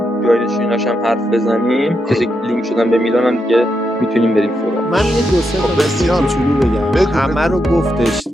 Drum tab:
SD |----------------|----------------|----------------|--------o-------|
BD |----------------|----------------|----------------|o--o------o-----|

SD |--------------o-|
BD |o--o------o-----|